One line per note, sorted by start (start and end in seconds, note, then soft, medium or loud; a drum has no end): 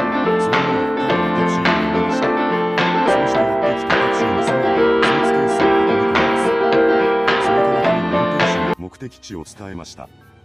0.00 0.82 F1 medium
0.00 1.08 A3 medium
0.00 0.14 C4 soft
0.00 0.13 D4 soft
0.00 1.09 F4 medium
0.00 0.11 A4 soft
0.00 0.27 C5 medium
0.00 3.08 C5 medium
0.00 1.10 D5 medium
0.12 0.23 C4 soft
0.12 0.24 D4 soft
0.12 0.25 A4 medium
0.23 0.51 F3 soft
0.23 0.52 C4 medium
0.23 0.52 D4 medium
0.23 0.53 A4 medium
0.23 1.13 A4 loud
0.52 0.70 F3 medium
0.52 0.70 C4 medium
0.52 0.69 D4 medium
0.52 0.67 A4 medium
0.52 kick loud
0.52 clap loud
0.69 0.99 C4 soft
0.69 0.97 D4 soft
0.69 0.96 A4 medium
0.82 1.08 G1 medium
0.97 1.08 C4 soft
0.97 1.08 D4 soft
0.97 1.09 A4 soft
1.08 1.52 F1 medium
1.08 1.35 F3 medium
1.08 1.56 A3 medium
1.08 1.37 C4 medium
1.08 1.38 D4 medium
1.08 1.56 F4 medium
1.08 1.39 A4 medium
1.08 1.37 C5 medium
1.08 1.57 D5 medium
1.08 kick medium
1.36 1.64 F3 medium
1.36 1.65 C4 medium
1.36 1.65 D4 medium
1.36 1.66 A4 medium
1.36 1.96 C5 medium
1.54 1.91 F1 medium
1.65 1.91 F3 medium
1.65 2.12 A3 medium
1.65 1.92 C4 medium
1.65 1.93 D4 medium
1.65 2.13 F4 medium
1.65 1.94 A4 medium
1.65 2.13 E5 medium
1.65 kick medium
1.65 clap loud
1.92 2.79 C2 medium
1.92 2.10 F3 medium
1.92 2.11 C4 medium
1.92 2.10 D4 medium
1.92 2.01 A4 medium
1.92 2.08 A4 medium
2.09 2.39 C4 soft
2.09 2.37 D4 soft
2.09 2.36 A4 medium
2.21 3.07 A3 medium
2.21 3.07 F4 medium
2.21 2.80 A4 medium
2.21 3.08 D5 medium
2.21 kick loud
2.37 2.49 C4 soft
2.37 2.50 D4 soft
2.37 2.50 A4 soft
2.49 2.76 F3 soft
2.49 2.77 C4 medium
2.49 2.78 D4 medium
2.49 2.79 A4 medium
2.77 3.05 D2 medium
2.77 2.95 F3 medium
2.77 2.96 C4 medium
2.77 2.96 D4 medium
2.77 2.93 A4 medium
2.77 3.08 C5 medium
2.77 kick loud
2.77 clap loud
2.95 3.06 C4 soft
2.95 3.07 D4 soft
2.95 3.07 A4 medium
3.05 4.15 C2 medium
3.05 3.63 C3 medium
3.05 3.61 G3 medium
3.05 3.76 A#3 medium
3.05 3.62 A#3 medium
3.05 3.15 D4 soft
3.05 3.63 E4 medium
3.05 3.64 G4 medium
3.05 3.77 C5 medium
3.05 3.37 D5 medium
3.13 3.80 E4 medium
3.35 3.64 E5 loud
3.35 kick medium
3.62 3.90 G3 medium
3.62 3.90 A#3 medium
3.62 3.90 E4 medium
3.62 3.91 G4 medium
3.62 3.69 D5 medium
3.90 4.19 C3 medium
3.90 4.17 G3 medium
3.90 4.37 A#3 medium
3.90 4.18 A#3 medium
3.90 4.38 E4 medium
3.90 4.19 E4 medium
3.90 4.20 G4 medium
3.90 4.44 C5 loud
3.90 4.38 D5 medium
3.90 kick medium
3.90 clap loud
4.18 4.45 C2 medium
4.18 4.36 G3 medium
4.18 4.36 A#3 medium
4.18 4.36 E4 medium
4.18 4.34 G4 medium
4.35 4.66 A#3 soft
4.35 4.64 E4 soft
4.35 4.62 G4 medium
4.46 5.28 C2 medium
4.46 5.36 A#3 medium
4.46 5.36 E4 medium
4.46 5.37 C5 medium
4.46 4.55 C5 medium
4.46 kick loud
4.63 4.75 A#3 soft
4.63 4.76 E4 medium
4.63 4.75 G4 medium
4.75 5.03 G3 medium
4.75 5.04 A#3 medium
4.75 5.04 E4 medium
4.75 5.05 G4 medium
4.75 5.63 A#4 medium
5.03 5.21 C3 medium
5.03 5.21 G3 medium
5.03 5.21 A#3 medium
5.03 5.21 E4 medium
5.03 5.19 G4 medium
5.03 kick loud
5.03 clap loud
5.20 5.50 A#3 soft
5.20 5.50 E4 soft
5.20 5.47 G4 medium
5.32 5.58 A#1 medium
5.49 5.61 A#3 soft
5.49 5.61 E4 soft
5.49 5.60 G4 soft
5.59 6.01 C2 medium
5.59 5.88 C3 medium
5.59 5.86 G3 medium
5.59 6.06 A#3 medium
5.59 5.87 A#3 medium
5.59 6.06 E4 medium
5.59 5.89 E4 medium
5.59 6.07 G4 medium
5.59 5.89 G4 medium
5.59 5.86 C5 medium
5.59 kick loud
5.87 6.14 G3 medium
5.87 6.15 A#3 medium
5.87 6.16 E4 medium
5.87 6.16 G4 medium
5.87 6.46 C5 medium
6.05 6.41 C2 medium
6.15 6.44 C3 medium
6.15 6.42 G3 medium
6.15 6.62 A#3 medium
6.15 6.43 A#3 medium
6.15 6.62 E4 medium
6.15 6.44 E4 medium
6.15 6.45 G4 medium
6.15 6.63 C5 medium
6.15 kick loud
6.15 clap loud
6.43 7.24 G1 medium
6.43 6.60 G3 medium
6.43 6.61 A#3 medium
6.43 6.61 E4 medium
6.43 6.59 G4 medium
6.43 6.71 A#4 medium
6.61 6.91 A#3 soft
6.61 6.89 E4 soft
6.61 6.87 G4 soft
6.71 7.60 A#3 medium
6.71 7.60 E4 medium
6.71 7.30 A#4 medium
6.71 7.61 C5 medium
6.71 kick loud
6.88 6.99 A#3 soft
6.88 7.01 E4 soft
6.88 7.00 G4 soft
6.99 7.27 G3 medium
6.99 7.27 A#3 medium
6.99 7.28 E4 medium
6.99 7.29 G4 medium
7.27 7.54 D2 medium
7.27 7.45 C3 medium
7.27 7.45 G3 medium
7.27 7.45 A#3 medium
7.27 7.45 E4 medium
7.27 7.43 G4 medium
7.27 7.58 C5 medium
7.27 kick medium
7.27 clap loud
7.44 7.75 A#3 soft
7.44 7.72 E4 soft
7.44 7.71 G4 medium
7.57 7.83 G1 medium
7.57 7.86 D5 medium
7.72 7.83 A#3 soft
7.72 7.84 E4 soft
7.72 7.84 G4 soft
7.82 8.65 F1 medium
7.82 8.10 F3 medium
7.82 8.31 A3 medium
7.82 8.11 C4 medium
7.82 8.12 D4 medium
7.82 8.31 F4 medium
7.82 8.13 A4 medium
7.82 8.32 D5 medium
7.82 7.92 E5 medium
7.82 kick loud
8.11 8.38 F3 medium
8.11 8.39 C4 medium
8.11 8.40 D4 medium
8.11 8.41 A4 medium
8.11 8.42 D5 medium
8.39 8.65 F3 medium
8.39 8.73 A3 medium
8.39 8.67 C4 medium
8.39 8.68 D4 medium
8.39 8.73 F4 medium
8.39 8.69 A4 medium
8.39 8.73 C5 medium
8.39 8.73 E5 medium
8.39 kick medium
8.39 clap loud
8.66 8.73 F1 loud
8.66 8.73 F3 medium
8.66 8.73 C4 medium
8.66 8.73 D4 medium
8.66 8.73 A4 medium